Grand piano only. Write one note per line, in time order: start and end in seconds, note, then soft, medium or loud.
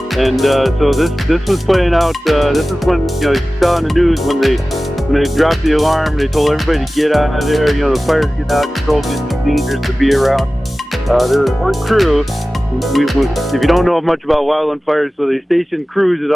0.00 0.35 G#3 medium
0.00 0.35 B3 medium
0.00 0.35 D#4 medium
0.00 0.35 F#4 medium
0.00 0.36 A#4 medium
0.38 0.62 G#3 medium
0.38 0.62 B3 medium
0.38 0.63 D#4 medium
0.38 0.63 F#4 medium
0.38 0.63 A#4 medium
0.65 1.97 G#3 medium
0.65 1.97 B3 medium
0.65 1.98 D#4 medium
0.65 1.98 F#4 medium
0.65 1.98 B4 medium
2.27 2.78 G#3 medium
2.27 2.79 C#4 medium
2.27 2.79 E4 medium
2.27 2.79 F#4 medium
2.27 2.79 A#4 medium
2.81 4.13 G#3 medium
2.81 4.14 C#4 medium
2.81 4.14 E4 medium
2.81 4.14 F#4 medium
2.81 4.14 A#4 medium
4.16 4.68 G#3 medium
4.16 4.68 C#4 medium
4.16 4.68 E4 medium
4.16 4.68 F#4 medium
4.16 4.68 A#4 medium
4.70 4.94 G#3 medium
4.70 4.95 C#4 medium
4.70 4.95 E4 medium
4.70 4.95 F#4 medium
4.70 4.95 A#4 medium
4.97 6.29 G#3 medium
4.97 6.30 C#4 medium
4.97 6.30 E4 medium
4.97 6.30 F#4 medium
4.97 6.30 C#5 medium
7.13 8.46 B3 medium
7.13 8.46 C#4 medium
7.13 8.46 D#4 medium
7.13 8.46 F#4 medium
7.13 8.47 A#4 medium
8.49 9.00 B3 medium
8.49 9.00 C#4 medium
8.49 9.00 D#4 medium
8.49 9.00 F#4 medium
8.49 9.01 A#4 medium
9.03 9.27 B3 medium
9.03 9.27 C#4 medium
9.03 9.27 D#4 medium
9.03 9.28 F#4 medium
9.03 9.28 A#4 medium
9.30 10.62 B3 medium
9.30 10.62 C#4 medium
9.30 10.63 D#4 medium
9.30 10.63 F#4 medium
9.30 10.63 B4 medium
10.92 11.43 A3 medium
10.92 11.44 C#4 medium
10.92 11.44 E4 medium
10.92 11.44 G#4 medium
10.92 11.44 B4 medium
11.46 12.78 A3 medium
11.46 12.78 C#4 medium
11.46 12.79 E4 medium
11.46 12.79 G#4 medium
11.46 12.79 B4 medium
12.81 13.33 A3 medium
12.81 13.33 C#4 medium
12.81 13.33 E4 medium
12.81 13.33 G#4 medium
12.81 13.33 B4 medium
13.35 13.60 A3 medium
13.35 13.60 C#4 medium
13.35 13.60 E4 medium
13.35 13.60 G#4 medium
13.35 13.60 B4 medium
13.62 13.86 A3 medium
13.62 13.86 C#4 medium
13.62 13.86 E4 medium
13.62 13.86 G#4 medium
13.62 13.86 C#5 medium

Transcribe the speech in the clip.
and uh, so this this was playing out. Uh, this is when you know if you saw in the news when they when they dropped the alarm, they told everybody to get out of there. You know the fire's getting out of control, getting too dangerous to be around. Uh, there was one crew. We, we, if you don't know much about wildland fires, so they station crews at